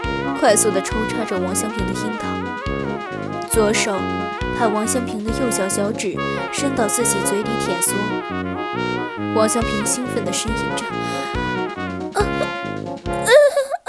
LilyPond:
<<
  \new Staff \with { instrumentName = "Trumpet" } { \time 2/4 \key des \mixolydian \tempo 4 = 138 bes'8 ces''16 bes'16 aes'4 | ces''8 bes'16 aes'16 ges'16 f'16 aes'8 | bes'8 ces''16 bes'16 aes'8 ces''8 | des''8 bes'16 aes'16 ges'16 f'16 aes'8 |
bes'8 ces''16 bes'16 aes'4 | ces''8 bes'16 aes'16 ges'16 f'16 r8 | f'4. r8 | des''8 bes'16 aes'16 ges'16 f'16 aes'8 |
bes'8 ces''16 bes'16 aes'8 bes'8 | ces''8 bes'16 aes'16 ges'16 f'16 aes'8 | bes'8 ces''16 bes'16 aes'4 | des''8 bes'16 aes'16 ges'16 f'16 aes'8 |
bes'8 ces''16 bes'16 aes'4 | ces''8 bes'16 aes'16 ges'16 f'16 r8 | f'4. r8 | f'8 r4. | }
  \new Staff \with { instrumentName = "Alto saxophone" } { \time 2/4 \key des \mixolydian f'8 aes'16 ges'16 f'4 | ges'8 ges'16 f'16 ees'16 des'16 f'8 | ges'8 aes'16 ges'16 ees'8 aes'8 | aes'8 ges'16 f'16 des'16 des'16 f'8 |
f'8 aes'16 ges'16 f'4 | ges'8 ges'16 f'16 ees'16 des'16 r8 | des'4. r8 | aes'8 ges'16 f'16 des'16 des'16 f'8 |
f'8 aes'16 ges'16 f'8 ges'8 | ges'8 ges'16 f'16 ees'16 des'16 f'8 | ges'8 aes'16 ges'16 ees'4 | aes'8 ges'16 f'16 des'16 des'16 f'8 |
f'8 aes'16 ges'16 f'4 | ges'8 ges'16 f'16 ees'16 des'16 r8 | des'4. r8 | des'8 r4. | }
  \new Staff \with { instrumentName = "French horn" } { \time 2/4 \key des \mixolydian r8 f'8 r8 f'8 | r8 ees'8 r8 ees'8 | r8 ees'8 r8 ees'8 | r8 f'8 r8 f'8 |
r8 f'8 r8 f'8 | r8 ees'8 r8 ees'8 | r8 des'8 r8 des'8 | r8 des'8 r8 des'8 |
r8 des'8 r8 des'8 | r8 ees'8 r8 ees'8 | r8 ees'8 r8 ees'8 | r8 des'8 r8 des'8 |
r8 des'8 r8 des'8 | r8 ees'8 r8 ees'8 | r8 des'8 r8 des'8 | des'8 r4. | }
  \new Staff \with { instrumentName = "Trombone" } { \clef bass \time 2/4 \key des \mixolydian r8 des'8 r8 des'8 | r8 ces'8 r8 ces'8 | r8 ces'8 r8 ces'8 | r8 aes8 r8 aes8 |
r8 aes8 r8 aes8 | r8 ges8 r8 ges8 | r8 f8 r8 f8 | r8 f8 r8 f8 |
r8 f8 r8 f8 | r8 ges8 r8 ges8 | r8 ges8 r8 ges8 | r8 f8 r8 f8 |
r8 f8 r8 f8 | r8 ges8 r8 ges8 | r8 f8 r8 f8 | f8 r4. | }
  \new Staff \with { instrumentName = "Tuba" } { \clef bass \time 2/4 \key des \mixolydian des,4 bes,,4 | ces,4 ges,4 | ces,4 ges,4 | des,4 aes,,4 |
des,4 ges,4 | ces,4 ges,4 | des,4 aes,,4 | des,4 aes,,4 |
des,4 des,4 | ces,4 ges,4 | ces,4 aes,4 | des,4 aes,,4 |
des,4 bes,,4 | ces,4 ges,4 | des,4 aes,,4 | des,8 r4. | }
  \new DrumStaff \with { instrumentName = "Drums" } \drummode { \time 2/4 bd16 sn16 sn16 sn16 sn16 sn16 sn8 | bd16 sn16 sn16 sn16 sn16 sn16 sn16 sn16 | bd16 sn16 sn16 sn16 sn16 sn16 sn16 sn16 | bd16 sn16 sn16 sn16 sn16 sn16 sn16 sn16 |
bd16 sn16 sn16 sn16 sn16 sn16 sn16 sn16 | bd16 sn16 sn16 sn16 sn16 sn16 sn16 sn16 | bd16 sn16 sn16 sn16 sn16 sn16 sn16 sn16 | r4 r4 |
r4 r4 | r4 r4 | r4 r4 | bd16 sn16 sn16 sn16 sn16 sn16 sn16 sn16 |
bd16 sn16 sn16 sn16 sn16 sn16 sn16 sn16 | bd16 sn16 sn16 sn16 sn16 sn16 sn16 sn16 | bd16 sn16 sn16 sn16 sn16 sn16 sn16 sn16 | bd4 r4 | }
>>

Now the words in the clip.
快速的抽插着王香平的阴道，左手把王香平的右脚脚趾伸到自己嘴里舔嗦，王香平兴奋的呻吟着。啊，啊